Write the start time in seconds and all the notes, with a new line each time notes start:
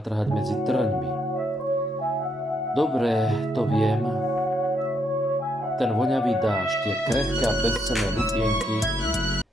0.26 C#3 A3
0.31 E4 C#5 G#5
0.36 F#4
0.52 F#5
1.37 E5
1.59 C#5
2.01 E5 G#5
2.23 F#5
2.65 E5
3.08 E5 F#5
3.27 C#3 A3 E4
3.32 G#4
3.67 C#3 A3
3.71 E4 C#5 G#5
3.77 F#4
3.93 F#5
4.78 E5
4.99 C#5
5.42 E5 G#5
5.63 F#5
6.06 D5
6.27 C#5
6.48 E5
7.07 C#3 A3
7.12 F#1 C#3 F#3 A3 E4 C#5 G#6, closed hi-hat
7.17 F#4
7.33 F#6
7.44 closed hi-hat
7.76 cross-stick
7.86 closed hi-hat
7.97 clap, closed hi-hat
8.18 E1 E6
8.29 closed hi-hat
8.40 C#6
8.61 cross-stick, closed hi-hat
8.82 F#1 E5 G#6, closed hi-hat
9.03 C#2 F#6
9.14 F#1, closed hi-hat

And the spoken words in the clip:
trhať medzi trňmi. Dobre to viem, ten voňavý dáž, tie krehké a bezcenné lupienky,